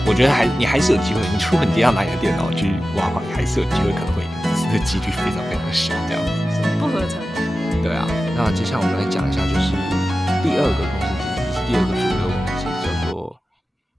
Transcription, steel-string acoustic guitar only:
0.00 0.40 B2 loud
0.06 0.41 F#3 medium
0.06 0.41 B3 medium
0.06 0.42 D#4 medium
0.06 0.42 F#4 loud
0.43 1.13 F#2 medium
0.79 0.97 F#3 medium
0.79 0.98 B3 medium
0.79 0.98 D#4 medium
0.79 0.96 F#4 medium
0.98 1.16 D#4 soft
0.98 1.15 F#4 medium
1.15 1.85 E2 medium
1.52 1.87 E3 medium
1.52 1.87 G#3 medium
1.52 1.87 B3 loud
1.52 1.88 E4 medium
1.88 2.58 B2 medium
2.24 2.59 E3 medium
2.24 2.60 G#3 medium
2.24 2.60 B3 medium
2.24 2.61 E4 loud
2.62 3.31 E2 medium
2.97 3.33 E3 medium
2.97 3.33 G#3 medium
2.97 3.33 B3 medium
2.97 3.33 F#4 loud
3.35 4.04 B2 medium
3.71 4.06 E3 medium
3.71 4.06 G#3 medium
3.71 4.07 B3 medium
3.71 4.07 F#4 loud
4.43 4.78 E3 medium
4.43 4.79 G#3 medium
4.43 4.79 B3 medium
4.43 4.80 F#4 medium
4.81 5.50 B2 medium
5.17 5.52 E3 medium
5.17 5.53 G#3 medium
5.17 5.53 B3 medium
5.17 5.53 F#4 medium
5.54 6.23 E2 medium
5.90 6.25 E3 medium
5.90 6.25 A3 medium
5.90 6.26 C#4 loud
5.90 6.26 E4 medium
6.27 6.62 E3 medium
6.63 6.81 E3 medium
6.63 6.82 A3 medium
6.63 6.82 C#4 medium
6.63 6.80 E4 medium
6.81 7.00 C#4 soft
6.81 6.99 E4 medium
6.99 7.69 E2 medium
7.35 7.70 E3 medium
7.35 7.71 A3 medium
7.35 7.71 C#4 loud
7.35 7.71 E4 medium
7.71 8.41 E3 medium
8.08 8.44 E2 medium
8.46 9.15 F#2 medium
8.81 9.16 F#3 medium
8.81 9.17 A#3 medium
8.81 9.17 C#4 medium
8.81 9.17 F#4 medium
9.19 9.88 C#3 medium
9.54 9.72 F#3 medium
9.54 9.73 A#3 medium
9.54 9.73 C#4 medium
9.54 9.72 F#4 loud
9.73 9.92 C#4 soft
9.73 9.90 F#4 medium
9.91 10.61 F#2 loud
10.27 10.63 F#3 medium
10.27 10.63 A#3 medium
10.27 10.63 C#4 loud
10.27 10.64 F#4 loud
10.64 10.99 G#2 medium
11.01 11.36 A#2 medium
11.38 12.07 B2 medium
11.73 12.08 F#3 medium
11.73 12.09 B3 medium
11.73 12.09 D#4 medium
11.73 12.10 F#4 medium
12.10 12.45 G#2 medium
12.47 12.82 F#2 medium
12.84 13.13 E2 medium

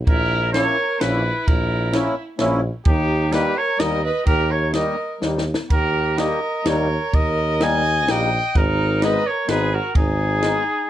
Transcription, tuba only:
0.07 0.68 A#1 medium
1.01 1.31 A#1 medium
1.48 2.07 A#1 medium
2.40 2.70 A#1 medium
2.86 3.47 D#2 loud
3.79 4.10 D#2 medium
4.27 4.89 D#2 medium
5.22 5.53 D#2 medium
5.70 6.32 D#2 medium
6.65 6.96 D#2 loud
7.14 8.09 D#2 medium
8.08 8.38 A#1 medium
8.56 9.16 G#1 loud
9.48 9.78 G#1 loud
9.95 10.57 G#1 loud

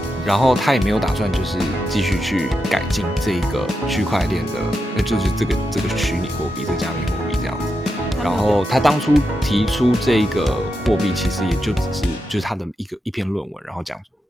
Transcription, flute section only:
0.00 3.96 B4 medium
0.00 3.90 D#5 medium
0.00 1.84 C#6 medium
1.87 3.92 B5 medium
4.20 6.01 G#4 medium
4.20 6.02 G#5 medium
4.20 6.01 C#6 medium
6.03 8.10 G#4 medium
6.03 10.43 D#5 medium
6.03 8.10 D#6 medium
8.12 10.44 B4 medium
8.12 11.99 C#6 medium
10.46 12.02 A#4 medium
10.46 12.02 F#5 medium

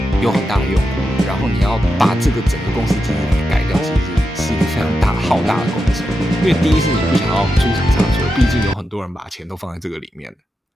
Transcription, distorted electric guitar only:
0.00 0.54 C3 medium
0.00 0.98 C4 medium
0.13 0.55 E3 medium
0.34 0.55 G3 medium
0.56 1.41 C3 medium
0.78 1.19 A3 medium
0.99 1.41 C4 medium
1.20 1.41 A3 medium
1.41 1.61 A#2 medium
1.62 2.68 A#2 medium
1.83 2.24 D3 medium
2.03 2.46 A#3 medium
2.25 3.09 D3 medium
2.46 2.89 A#3 medium
2.68 3.32 C4 medium
2.89 3.51 A#3 medium
3.10 3.30 D3 medium
3.31 3.94 D#3 medium
3.51 3.73 A#3 medium
3.74 4.14 A#3 medium
3.95 4.79 D#3 medium
4.15 4.58 A#3 medium
4.38 5.02 D#4 medium
4.59 5.02 A#3 medium
4.80 5.02 D#3 medium
5.01 6.08 A#2 medium
5.23 5.63 D3 medium
5.43 5.85 A#3 medium
5.65 6.49 D3 medium
5.86 6.29 A#3 medium
6.07 6.71 C4 medium
6.30 6.72 A#3 medium
6.50 6.71 D3 medium
6.72 7.14 A2 medium
6.72 7.13 E3 medium
6.72 6.94 A3 medium
6.72 6.93 C4 medium
6.72 6.91 E4 medium
6.92 7.14 A3 medium
6.92 7.16 C4 medium
6.92 7.16 E4 medium
7.15 7.55 E3 medium
7.15 7.37 A3 medium
7.15 7.37 C4 medium
7.15 7.34 E4 medium
7.35 7.55 A3 medium
7.35 7.57 C4 medium
7.35 7.55 E4 medium
7.56 7.97 F3 loud
7.56 7.98 A3 loud
7.56 7.99 C4 loud
7.56 7.99 F4 loud
7.98 8.39 F3 medium
7.98 8.21 A3 medium
7.98 8.21 C4 medium
7.98 8.18 F4 medium
8.20 8.40 A3 medium
8.20 8.42 C4 medium
8.20 8.39 F4 medium
8.40 8.73 E3 medium
8.40 8.62 G3 loud
8.40 8.62 C4 medium
8.40 8.59 E4 medium
8.60 8.73 G3 medium
8.60 8.73 C4 medium
8.60 8.73 E4 medium

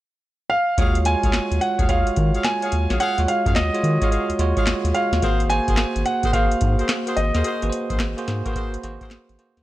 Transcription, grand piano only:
0.50 1.07 F5 loud
1.06 1.63 G#5 loud
1.61 1.87 F#5 medium
1.89 2.46 F5 medium
2.44 3.02 G#5 medium
3.00 3.29 F#5 loud
3.28 3.54 F5 medium
3.56 4.99 D#5 medium
4.94 5.52 F5 medium
5.50 6.01 G#5 loud
6.06 6.31 F#5 medium
6.33 7.19 F5 medium
7.16 9.07 D#5 medium

